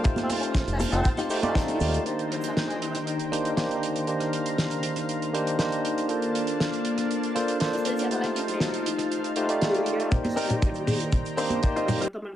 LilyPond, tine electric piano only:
\new Staff \with { instrumentName = "Tine electric piano" } { \time 4/4 \key c \dorian \tempo 4 = 119 <a ees' f' g' c''>2~ <a ees' f' g' c''>8 <a ees' f' g' c''>16 <a ees' f' g' d''>4~ <a ees' f' g' d''>16 | <bes d' ees' g' c''>2~ <bes d' ees' g' c''>8 <bes d' ees' g' c''>8 <bes d' ees' g' c''>4 | <bes d' ees' g' c''>2~ <bes d' ees' g' c''>8 <bes d' ees' g' c''>8 <bes d' ees' g' c''>4 | <bes d' f' a' c''>2~ <bes d' f' a' c''>8 <bes d' f' a' c''>8 <bes d' f' a' c''>4 |
<a ees' f' g' c''>2~ <a ees' f' g' c''>8 <a ees' f' g' c''>16 <a ees' f' g' d''>4~ <a ees' f' g' d''>16 | <bes ees' g' c'' d''>2~ <bes ees' g' c'' d''>8 <bes d' ees' g' c''>8 <bes ees' g' c'' d''>4 | }